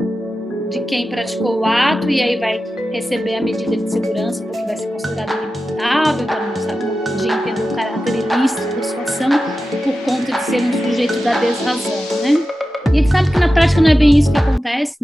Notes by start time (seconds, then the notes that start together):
Already playing: F#3 A3 E4 F#4 C#5 A6, downlifter
0.00 F#3 A3 C#4 E4 A4
0.50 G#4
0.75 C#5, shaker
1.01 shaker
1.14 shaker
1.26 C#5, shaker
1.40 F#3 A3 C#4 E4 A4
1.51 shaker
1.65 F#3 A3 C#4 E4 A4 C#5, shaker
1.76 shaker
1.90 F#3 A3 C#4 E4 A4
2.02 F#3 A3 C#4 E4 A4, shaker
2.16 shaker
2.27 C#5, shaker
2.52 C#5, shaker
2.66 shaker
2.77 B4, shaker
3.02 shaker
3.16 A4, shaker
3.28 shaker
3.41 F#3 A3 C#4 E4 A4
3.53 C#5, shaker
3.67 F#3 A3 C#4 E4 A4, shaker
3.78 shaker
3.92 F#3 A3 C#4 E4 A4
4.03 C#5, shaker
4.17 F#3 A3 C#4 E4 G#4, shaker
4.29 shaker
4.54 E5, shaker
4.67 shaker
4.79 A3 E4 F#4 A4 C#5 F#5 G#5, closed hi-hat, riser
5.04 F#1, open hi-hat, high woodblock
5.18 closed hi-hat
5.29 A4, clap, closed hi-hat
5.43 F#3 A3 C#4 E4 A4
5.55 F#1, open hi-hat
5.68 F#3 A3 C#4 E4 A4, closed hi-hat
5.80 closed hi-hat
5.94 F#3 A3 C#4 E4 A4
6.05 F#1 F#3 A3 C#4 E4 A4, open hi-hat
6.19 closed hi-hat
6.30 A4, clap, closed hi-hat
6.55 F#2 A4, open hi-hat
6.69 closed hi-hat
6.81 G#4, closed hi-hat
7.06 F#1, open hi-hat, high woodblock
7.20 F#4, closed hi-hat
7.31 clap, closed hi-hat
7.45 F#3 A3 C#4 E4 A4
7.56 F#1 A4, open hi-hat
7.70 F#3 A3 C#4 E4 A4, closed hi-hat
7.82 closed hi-hat
7.95 F#3 A3 C#4 E4 A4
8.07 F#1 F#3 A3 C#4 E4 A4, open hi-hat
8.21 closed hi-hat
8.32 clap, closed hi-hat
8.57 F#2 G#4, open hi-hat
8.71 closed hi-hat
8.82 C#5, closed hi-hat
9.08 F#1, open hi-hat, high woodblock
9.21 closed hi-hat
9.32 C#5, clap, closed hi-hat
9.46 F#3 A3 C#4 E4 A4
9.58 F#1, open hi-hat
9.72 F#3 A3 C#4 E4 A4 C#5, closed hi-hat
9.83 C#5, closed hi-hat
10.08 F#1, open hi-hat
10.22 closed hi-hat
10.33 C#5, clap, closed hi-hat
10.47 F#3 A3 C#4 E4 A4
10.59 F#2, open hi-hat
10.73 F#3 A3 C#4 E4 A4 C#5, closed hi-hat
10.84 F#3 A3 C#4 E4 A4 C#5, closed hi-hat
11.09 F#1 F#3 A3 C#4 E4 A4, open hi-hat, high woodblock
11.23 closed hi-hat
11.34 F#3 A3 C#4 E4 A4 C#5, clap, closed hi-hat
11.60 F#1 F#3 A3 C#4 E4 A4, open hi-hat
11.74 closed hi-hat
11.85 F#3 A3 C#4 E4 A4 C#5, closed hi-hat
12.10 F#1 F#3 A3 C#4 E4 A4 C#5, open hi-hat
12.24 closed hi-hat
12.35 cross-stick
12.49 cross-stick
12.61 cross-stick
12.74 cross-stick
12.85 F#3 A3 C#4 E4 F#4 A4 C#5 E5 F#5, kick, closed hi-hat, impact
13.11 F#1, open hi-hat, high woodblock
13.25 closed hi-hat
13.36 A4, kick, snare, clap, closed hi-hat
13.50 F#3 A3 C#4 E4 A4
13.60 F#1, closed hi-hat, open hi-hat
13.75 F#3 A3 C#4 E4 A4, closed hi-hat
13.87 kick, closed hi-hat
14.00 F#3 A3 C#4 E4 A4
14.12 F#1, closed hi-hat, open hi-hat
14.25 F#3 A3 C#4 E4 G#4, closed hi-hat
14.37 A4, kick, snare, clap, closed hi-hat
14.51 snare